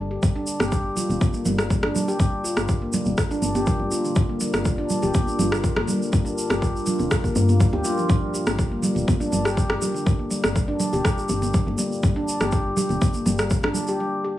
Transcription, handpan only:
0.11 0.22 G4 medium
0.22 0.30 G3 medium
0.36 0.46 D4 medium
0.60 0.71 G4 loud
0.72 0.79 G3 medium
0.96 1.08 F4 medium
1.09 1.21 D3 medium
1.34 1.45 A#3 medium
1.46 1.58 G3 medium
1.71 1.77 G3 medium
1.83 1.94 D4 medium
2.08 2.19 G4 loud
2.20 2.27 G3 medium
2.44 2.56 F4 medium
2.57 2.68 D3 medium
2.82 2.93 A#3 medium
2.94 3.05 G3 loud
3.31 3.41 D4 loud
3.55 3.66 G4 loud
3.67 3.74 G3 medium
3.92 4.03 F4 medium
4.04 4.16 D3 medium
4.29 4.40 A#3 medium
4.41 4.52 G3 loud
4.65 4.72 G3 medium
4.78 4.89 D4 loud
5.03 5.14 G4 loud
5.14 5.21 G3 medium
5.39 5.51 F4 medium
5.52 5.63 D3 medium
5.76 5.87 A#3 medium
5.88 6.00 G3 loud
6.12 6.20 G3 medium
6.25 6.36 D4 loud
6.50 6.61 G4 medium
6.61 6.69 G3 medium
6.86 6.98 F4 medium
6.99 7.10 D3 medium
7.24 7.34 A#3 medium
7.36 7.48 A#3 loud
7.60 7.72 G3 medium
7.73 7.84 G4 medium
7.85 7.97 F4 loud
7.98 8.08 F3 medium
8.09 8.16 G3 medium
8.34 8.41 G4 medium
8.47 8.58 D3 medium
8.72 8.83 A#3 medium
8.83 8.95 G3 loud
9.07 9.15 G3 medium
9.20 9.31 D4 loud
9.45 9.56 G4 loud
9.57 9.64 G3 medium
9.81 9.89 G4 medium
9.94 10.06 D3 medium
10.19 10.30 A#3 medium
10.31 10.42 G3 medium
10.55 10.63 G3 medium
10.68 10.79 D4 loud
10.93 11.04 G4 loud
11.04 11.12 G3 medium
11.29 11.36 G4 medium
11.42 11.53 D3 medium
11.67 11.78 A#3 medium
11.78 11.90 G3 loud
12.03 12.10 G3 medium
12.16 12.27 D4 loud
12.41 12.52 G4 loud
12.53 12.60 G3 medium
12.77 12.84 G4 medium
12.90 13.01 D3 medium
13.14 13.25 A#3 medium
13.26 13.38 G3 loud
13.51 13.58 G3 medium
13.64 13.74 D4 loud
13.88 13.99 G4 loud
14.00 14.07 G3 medium
14.24 14.31 G4 medium

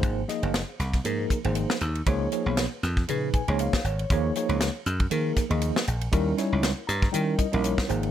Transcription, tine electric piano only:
0.00 0.20 F3 medium
0.00 0.21 A#3 medium
0.00 0.21 D#4 medium
0.00 0.21 G#4 medium
0.00 0.21 C5 medium
0.28 0.60 F3 medium
0.28 0.61 A#3 medium
0.28 0.61 D#4 medium
0.28 0.61 G#4 medium
0.28 0.61 D#5 medium
0.68 0.74 G#4 soft
0.68 0.74 C5 soft
0.80 0.87 G#4 soft
0.80 0.87 A#4 soft
1.04 1.37 F3 medium
1.04 1.37 A#3 medium
1.04 1.37 D#4 medium
1.04 1.37 G#4 medium
1.04 1.37 A#4 medium
1.44 1.75 F3 medium
1.44 1.75 A#3 medium
1.44 1.76 D#4 medium
1.44 1.76 G#4 medium
1.44 1.76 C5 medium
1.83 1.89 C5 soft
2.07 2.28 F3 medium
2.07 2.28 A#3 medium
2.07 2.28 D#4 medium
2.07 2.29 G#4 medium
2.07 2.29 C#5 loud
2.31 2.64 F3 medium
2.31 2.64 A#3 medium
2.31 2.64 D#4 medium
2.31 2.64 G#4 medium
2.31 2.64 C#5 medium
2.72 2.77 G#4 soft
2.72 2.78 B4 soft
2.83 2.90 G#4 soft
2.83 2.91 A#4 soft
3.08 3.40 A#2 medium
3.08 3.40 F3 medium
3.08 3.41 D#4 medium
3.08 3.41 G#4 medium
3.08 3.41 B4 medium
3.35 3.58 G#5 medium
3.48 3.79 F3 medium
3.48 3.79 A#3 medium
3.48 3.79 D#4 medium
3.48 3.79 G#4 medium
3.48 3.79 C#5 medium
3.60 3.83 F5 medium
3.86 3.92 G#4 soft
3.86 3.93 B4 soft
3.86 4.09 C#5 medium
4.11 4.32 F3 medium
4.11 4.32 A#3 medium
4.11 4.32 D#4 medium
4.11 4.33 G#4 medium
4.11 4.33 C#5 medium
4.35 4.67 F3 medium
4.35 4.68 A#3 medium
4.35 4.68 D#4 medium
4.35 4.68 G#4 medium
4.35 4.68 C#5 medium
4.76 4.81 C#5 soft
4.86 4.93 G#4 soft
4.86 4.93 D#5 soft
5.10 5.43 F3 medium
5.10 5.43 A#3 medium
5.10 5.43 D#4 medium
5.10 5.43 G#4 medium
5.10 5.44 A#4 medium
5.49 5.81 F3 medium
5.49 5.81 A#3 medium
5.49 5.81 D#4 medium
5.49 5.81 G#4 medium
5.49 5.81 D#5 medium
5.87 5.94 G#4 soft
5.87 5.94 D#5 soft
6.12 6.34 G3 medium
6.12 6.34 C#4 medium
6.12 6.34 D#4 medium
6.12 6.34 E4 medium
6.12 6.35 A#4 loud
6.37 6.69 G3 medium
6.37 6.70 C#4 medium
6.37 6.70 D#4 medium
6.37 6.70 E4 medium
6.37 6.70 C#5 medium
6.76 6.82 E4 soft
6.76 6.83 A#4 soft
6.87 6.95 E4 soft
6.87 6.96 C#5 soft
6.87 7.12 A#5 medium
7.12 7.45 G3 medium
7.12 7.45 C#4 medium
7.12 7.45 D#4 medium
7.12 7.46 E4 medium
7.12 7.46 A#4 medium
7.12 7.37 G5 medium
7.39 7.63 D#5 medium
7.52 7.83 G3 medium
7.52 7.83 C#4 medium
7.52 7.84 D#4 medium
7.52 7.84 E4 medium
7.52 7.84 A#4 medium
7.63 7.88 C#5 medium
7.88 8.11 F3 medium
7.88 8.11 A#3 medium
7.88 8.11 D#4 medium
7.88 8.11 G#4 medium
7.88 7.91 C5 medium

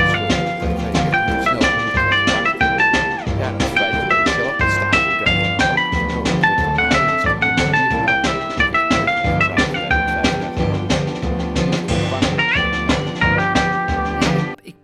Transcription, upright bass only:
0.00 0.31 G1 loud
0.46 muted upright bass stroke medium
0.62 0.97 D2 medium
1.12 muted upright bass stroke medium
1.28 1.63 C2 loud
1.78 muted upright bass stroke medium
1.94 2.29 G1 medium
2.44 muted upright bass stroke medium
2.61 2.95 C2 medium
3.10 muted upright bass stroke medium
3.27 3.61 G1 medium
3.93 4.28 C2 medium
4.43 muted upright bass stroke medium
4.59 4.94 G1 medium
5.09 muted upright bass stroke medium
5.26 5.61 G1 medium
5.76 muted upright bass stroke medium
5.93 6.27 D2 medium
6.41 muted upright bass stroke medium
6.58 6.93 D2 medium
7.08 muted upright bass stroke medium
7.24 7.59 A1 medium
7.90 8.25 C2 loud
8.40 muted upright bass stroke medium
8.57 8.71 A#1 medium
8.73 muted upright bass stroke medium
8.90 9.04 A1 loud
9.07 muted upright bass stroke medium
9.24 9.59 G1 loud
9.73 muted upright bass stroke medium
9.90 10.25 D2 medium
10.57 10.92 G1 medium
11.05 muted upright bass stroke medium
11.22 11.57 D2 medium
11.72 muted upright bass stroke medium
11.88 12.23 G1 medium
12.39 muted upright bass stroke medium
12.56 12.90 D2 medium
13.05 muted upright bass stroke medium
13.22 13.57 G1 loud
13.71 muted upright bass stroke medium
13.89 14.23 D2 medium
14.38 muted upright bass stroke medium

